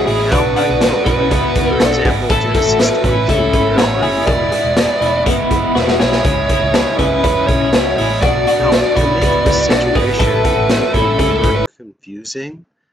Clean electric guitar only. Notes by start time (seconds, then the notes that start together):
0.07 E4 G#4
0.32 D4 F#4
0.56 D4 F#4
1.06 C#4 E4
1.31 B3 E4
1.81 D4 F#4
2.05 E4 G#4
2.30 E4 A4
2.55 F#4 A4
3.04 C#4 E4
3.29 C#4 E4
3.78 C#4 F#4
4.02 E4 G#4
4.27 E4 G#4
4.52 E4 G#4
5.01 C#4 E4
5.26 B3 E4
5.75 B3 F#4
6.00 E4 G#4
6.25 E4 G#4
6.50 E4 G#4
6.99 C#4 E4
7.23 C#4 E4
7.73 C#4 F#4
7.98 E4 G#4
8.23 D4 F#4
8.47 D4 F#4
8.96 C#4 E4
9.21 B3 E4
9.71 D4 F#4
9.96 E4 G#4
10.19 E4 A4
10.44 F#4 A4
10.94 C#4 E4
11.19 C#4 E4